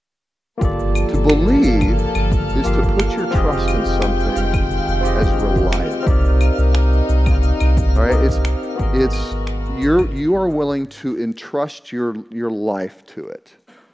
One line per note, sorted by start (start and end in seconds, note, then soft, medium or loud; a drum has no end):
0.58 1.05 G1 medium
0.58 3.31 F3 medium
0.58 2.60 A#3 medium
0.58 3.31 A#3 medium
0.58 2.61 F4 medium
0.58 2.62 G4 medium
0.58 3.31 A4 medium
0.58 11.54 F5 medium
0.58 kick loud
0.62 2.63 A4 medium
0.62 2.64 D5 medium
0.62 cabasa soft
0.79 cabasa soft
0.95 cabasa medium
0.95 claves medium
1.13 1.56 G1 medium
1.13 cabasa soft
1.29 finger snap medium
1.29 cabasa soft
1.48 cabasa soft
1.64 2.07 G1 medium
1.64 cabasa medium
1.81 kick medium
1.81 cabasa soft
1.81 claves medium
1.98 cabasa soft
2.15 2.58 G1 medium
2.15 cabasa soft
2.15 claves medium
2.32 kick loud
2.32 cabasa medium
2.49 cabasa soft
2.64 3.09 G1 medium
2.64 3.29 A#3 medium
2.64 3.30 F4 medium
2.64 3.30 G4 medium
2.64 3.31 A4 medium
2.64 3.31 F5 medium
2.64 cabasa soft
2.83 kick medium
2.83 cabasa soft
2.99 finger snap medium
2.99 cabasa medium
3.18 cabasa soft
3.31 3.77 F1 medium
3.31 6.04 D#3 medium
3.31 6.04 G#3 medium
3.31 4.99 C4 medium
3.31 5.00 F4 medium
3.31 5.01 G4 medium
3.31 6.04 G5 medium
3.31 kick loud
3.31 cabasa soft
3.36 5.01 G#4 medium
3.36 5.02 D#5 loud
3.52 cabasa soft
3.68 cabasa medium
3.68 claves medium
3.85 4.28 F1 medium
3.85 cabasa soft
4.02 finger snap medium
4.02 cabasa soft
4.20 cabasa soft
4.36 4.79 F1 medium
4.36 cabasa medium
4.54 kick loud
4.54 cabasa soft
4.54 claves medium
4.71 cabasa soft
4.88 5.30 F1 loud
4.88 cabasa soft
5.01 6.01 C4 medium
5.01 6.02 F4 medium
5.01 6.03 G4 medium
5.05 6.04 G#4 medium
5.05 6.05 D#5 medium
5.05 cabasa medium
5.22 kick medium
5.22 cabasa soft
5.38 5.82 F1 medium
5.38 cabasa soft
5.56 kick medium
5.56 cabasa soft
5.73 finger snap medium
5.73 cabasa medium
5.91 cabasa soft
6.03 8.05 C4 medium
6.03 8.06 D#4 medium
6.03 8.07 G4 medium
6.03 kick loud
6.07 6.50 C2 loud
6.07 8.77 D#4 medium
6.07 11.48 A#4 medium
6.07 8.08 A#4 medium
6.07 8.09 D5 medium
6.07 cabasa soft
6.25 cabasa soft
6.41 cabasa medium
6.41 claves medium
6.58 7.01 C2 medium
6.58 cabasa soft
6.75 finger snap medium
6.75 cabasa soft
6.93 cabasa soft
7.09 7.52 C2 medium
7.09 cabasa medium
7.26 kick loud
7.26 cabasa soft
7.26 claves medium
7.43 cabasa soft
7.60 8.03 C2 loud
7.60 cabasa soft
7.60 claves medium
7.77 kick loud
7.77 cabasa medium
7.95 cabasa soft
8.09 8.55 C2 medium
8.09 8.75 C4 medium
8.09 8.75 D#4 medium
8.09 8.75 G4 medium
8.09 8.76 A#4 medium
8.09 8.76 D#5 medium
8.09 cabasa soft
8.29 kick medium
8.29 cabasa soft
8.45 finger snap medium
8.45 cabasa medium
8.63 cabasa soft
8.76 9.23 G#1 loud
8.76 11.50 B2 medium
8.76 10.44 B3 medium
8.76 10.45 F#4 medium
8.76 11.49 F#4 medium
8.76 10.46 G#4 medium
8.76 kick loud
8.76 cabasa soft
8.81 10.47 A#4 medium
8.81 10.48 D#5 loud
8.97 cabasa soft
9.13 cabasa medium
9.13 claves medium
9.31 9.74 G#1 medium
9.31 cabasa soft
9.47 finger snap medium
9.47 cabasa soft
9.65 cabasa soft
9.82 10.25 G#1 medium
9.82 cabasa medium
9.99 kick loud
9.99 cabasa soft
9.99 claves medium
10.16 cabasa soft
10.33 10.76 G#1 loud
10.33 cabasa soft
10.46 11.46 B3 medium
10.46 11.47 F#4 medium
10.46 11.48 G#4 medium
10.46 cabasa medium
10.52 11.49 A#4 medium
10.52 11.50 D#5 medium
10.67 kick loud
10.67 cabasa soft
10.84 11.27 G#2 medium
10.84 cabasa soft
11.02 kick medium
11.02 cabasa soft
11.18 finger snap medium
11.18 cabasa medium
11.36 cabasa soft